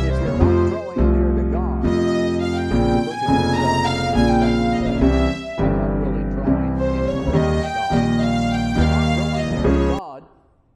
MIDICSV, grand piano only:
0, 0, Header, 1, 2, 480
1, 0, Start_track
1, 0, Tempo, 577478
1, 342, Time_signature, 4, 2, 24, 8
1, 8301, End_track
2, 0, Start_track
2, 0, Title_t, "Grand piano"
2, 0, Program_c, 0, 0
2, 0, Note_on_c, 0, 36, 76
2, 0, Note_on_c, 0, 48, 84
2, 0, Note_on_c, 0, 52, 60
2, 0, Note_on_c, 0, 55, 59
2, 0, Note_on_c, 0, 64, 77
2, 160, Note_on_c, 0, 38, 52
2, 218, Note_on_c, 0, 39, 57
2, 221, Note_off_c, 0, 38, 0
2, 276, Note_on_c, 0, 40, 69
2, 280, Note_off_c, 0, 39, 0
2, 301, Note_off_c, 0, 36, 0
2, 301, Note_off_c, 0, 52, 0
2, 303, Note_off_c, 0, 48, 0
2, 307, Note_off_c, 0, 55, 0
2, 311, Note_off_c, 0, 64, 0
2, 336, Note_on_c, 0, 41, 87
2, 336, Note_on_c, 0, 48, 79
2, 336, Note_on_c, 0, 53, 89
2, 339, Note_off_c, 0, 40, 0
2, 340, Note_on_c, 0, 65, 82
2, 341, Note_on_c, 0, 57, 66
2, 540, Note_off_c, 0, 41, 0
2, 540, Note_off_c, 0, 48, 0
2, 541, Note_off_c, 0, 53, 0
2, 542, Note_off_c, 0, 57, 0
2, 542, Note_off_c, 0, 65, 0
2, 797, Note_on_c, 0, 48, 67
2, 810, Note_off_c, 0, 48, 0
2, 811, Note_on_c, 0, 53, 68
2, 814, Note_on_c, 0, 48, 76
2, 815, Note_on_c, 0, 36, 73
2, 820, Note_on_c, 0, 57, 68
2, 834, Note_on_c, 0, 65, 81
2, 1498, Note_off_c, 0, 53, 0
2, 1499, Note_off_c, 0, 48, 0
2, 1500, Note_off_c, 0, 36, 0
2, 1502, Note_off_c, 0, 57, 0
2, 1509, Note_off_c, 0, 65, 0
2, 1521, Note_on_c, 0, 48, 69
2, 1531, Note_on_c, 0, 53, 77
2, 1537, Note_on_c, 0, 41, 75
2, 1541, Note_on_c, 0, 57, 56
2, 1552, Note_on_c, 0, 65, 76
2, 2210, Note_off_c, 0, 48, 0
2, 2218, Note_off_c, 0, 41, 0
2, 2219, Note_off_c, 0, 53, 0
2, 2220, Note_off_c, 0, 57, 0
2, 2226, Note_off_c, 0, 65, 0
2, 2249, Note_on_c, 0, 49, 72
2, 2254, Note_on_c, 0, 34, 87
2, 2254, Note_on_c, 0, 58, 66
2, 2254, Note_on_c, 0, 60, 68
2, 2258, Note_on_c, 0, 46, 80
2, 2258, Note_on_c, 0, 65, 74
2, 2453, Note_off_c, 0, 49, 0
2, 2455, Note_off_c, 0, 34, 0
2, 2455, Note_off_c, 0, 58, 0
2, 2455, Note_off_c, 0, 60, 0
2, 2457, Note_off_c, 0, 46, 0
2, 2458, Note_off_c, 0, 65, 0
2, 2706, Note_on_c, 0, 49, 67
2, 2718, Note_on_c, 0, 58, 61
2, 2725, Note_on_c, 0, 29, 83
2, 2727, Note_on_c, 0, 60, 68
2, 2728, Note_on_c, 0, 41, 78
2, 2740, Note_on_c, 0, 65, 74
2, 3402, Note_off_c, 0, 49, 0
2, 3408, Note_off_c, 0, 58, 0
2, 3412, Note_off_c, 0, 29, 0
2, 3413, Note_off_c, 0, 41, 0
2, 3413, Note_off_c, 0, 60, 0
2, 3419, Note_off_c, 0, 65, 0
2, 3432, Note_on_c, 0, 49, 70
2, 3448, Note_on_c, 0, 58, 63
2, 3449, Note_on_c, 0, 34, 77
2, 3450, Note_on_c, 0, 46, 82
2, 3456, Note_on_c, 0, 60, 66
2, 3466, Note_on_c, 0, 65, 75
2, 3987, Note_on_c, 0, 33, 51
2, 4034, Note_off_c, 0, 34, 0
2, 4047, Note_on_c, 0, 34, 53
2, 4050, Note_off_c, 0, 33, 0
2, 4110, Note_off_c, 0, 34, 0
2, 4112, Note_on_c, 0, 35, 64
2, 4127, Note_off_c, 0, 49, 0
2, 4135, Note_off_c, 0, 46, 0
2, 4135, Note_off_c, 0, 58, 0
2, 4139, Note_off_c, 0, 60, 0
2, 4144, Note_off_c, 0, 65, 0
2, 4168, Note_on_c, 0, 36, 89
2, 4168, Note_on_c, 0, 48, 91
2, 4168, Note_on_c, 0, 52, 75
2, 4169, Note_on_c, 0, 55, 66
2, 4170, Note_on_c, 0, 60, 70
2, 4172, Note_off_c, 0, 35, 0
2, 4173, Note_on_c, 0, 67, 79
2, 4372, Note_off_c, 0, 36, 0
2, 4372, Note_off_c, 0, 48, 0
2, 4372, Note_off_c, 0, 52, 0
2, 4373, Note_off_c, 0, 55, 0
2, 4373, Note_off_c, 0, 60, 0
2, 4375, Note_off_c, 0, 67, 0
2, 4635, Note_on_c, 0, 52, 72
2, 4647, Note_on_c, 0, 55, 65
2, 4649, Note_on_c, 0, 31, 82
2, 4649, Note_on_c, 0, 43, 75
2, 4659, Note_on_c, 0, 60, 58
2, 4665, Note_on_c, 0, 67, 73
2, 5330, Note_off_c, 0, 52, 0
2, 5336, Note_off_c, 0, 55, 0
2, 5337, Note_off_c, 0, 31, 0
2, 5337, Note_off_c, 0, 43, 0
2, 5342, Note_off_c, 0, 60, 0
2, 5345, Note_off_c, 0, 67, 0
2, 5358, Note_on_c, 0, 52, 64
2, 5367, Note_on_c, 0, 55, 64
2, 5373, Note_on_c, 0, 36, 73
2, 5374, Note_on_c, 0, 48, 81
2, 5379, Note_on_c, 0, 60, 57
2, 5392, Note_on_c, 0, 67, 68
2, 5908, Note_off_c, 0, 36, 0
2, 5921, Note_on_c, 0, 36, 51
2, 5978, Note_on_c, 0, 37, 53
2, 5980, Note_off_c, 0, 36, 0
2, 6030, Note_on_c, 0, 38, 68
2, 6039, Note_off_c, 0, 37, 0
2, 6055, Note_off_c, 0, 52, 0
2, 6059, Note_off_c, 0, 55, 0
2, 6063, Note_off_c, 0, 48, 0
2, 6065, Note_off_c, 0, 60, 0
2, 6072, Note_off_c, 0, 67, 0
2, 6093, Note_on_c, 0, 51, 79
2, 6095, Note_off_c, 0, 38, 0
2, 6095, Note_on_c, 0, 39, 78
2, 6096, Note_on_c, 0, 55, 68
2, 6096, Note_on_c, 0, 58, 67
2, 6097, Note_on_c, 0, 67, 73
2, 6299, Note_off_c, 0, 39, 0
2, 6299, Note_off_c, 0, 51, 0
2, 6300, Note_off_c, 0, 55, 0
2, 6300, Note_off_c, 0, 58, 0
2, 6300, Note_off_c, 0, 67, 0
2, 6566, Note_on_c, 0, 51, 69
2, 6574, Note_on_c, 0, 55, 64
2, 6582, Note_on_c, 0, 46, 82
2, 6583, Note_on_c, 0, 34, 73
2, 6584, Note_on_c, 0, 58, 59
2, 6600, Note_on_c, 0, 67, 79
2, 7259, Note_off_c, 0, 51, 0
2, 7263, Note_off_c, 0, 55, 0
2, 7266, Note_off_c, 0, 46, 0
2, 7267, Note_off_c, 0, 34, 0
2, 7268, Note_off_c, 0, 58, 0
2, 7276, Note_off_c, 0, 67, 0
2, 7276, Note_on_c, 0, 51, 74
2, 7284, Note_on_c, 0, 55, 61
2, 7288, Note_off_c, 0, 51, 0
2, 7293, Note_on_c, 0, 39, 79
2, 7293, Note_on_c, 0, 51, 76
2, 7299, Note_on_c, 0, 58, 58
2, 7310, Note_on_c, 0, 67, 78
2, 7836, Note_on_c, 0, 34, 47
2, 7898, Note_on_c, 0, 35, 56
2, 7899, Note_off_c, 0, 34, 0
2, 7951, Note_on_c, 0, 36, 64
2, 7960, Note_off_c, 0, 35, 0
2, 7977, Note_off_c, 0, 55, 0
2, 7981, Note_off_c, 0, 39, 0
2, 7981, Note_off_c, 0, 51, 0
2, 7984, Note_off_c, 0, 58, 0
2, 7990, Note_off_c, 0, 67, 0
2, 8014, Note_on_c, 0, 49, 82
2, 8014, Note_on_c, 0, 53, 78
2, 8015, Note_on_c, 0, 37, 88
2, 8015, Note_on_c, 0, 56, 72
2, 8016, Note_off_c, 0, 36, 0
2, 8016, Note_on_c, 0, 68, 83
2, 8019, Note_on_c, 0, 61, 62
2, 8218, Note_off_c, 0, 49, 0
2, 8219, Note_off_c, 0, 37, 0
2, 8219, Note_off_c, 0, 53, 0
2, 8219, Note_off_c, 0, 56, 0
2, 8220, Note_off_c, 0, 68, 0
2, 8221, Note_off_c, 0, 61, 0
2, 8301, End_track
0, 0, End_of_file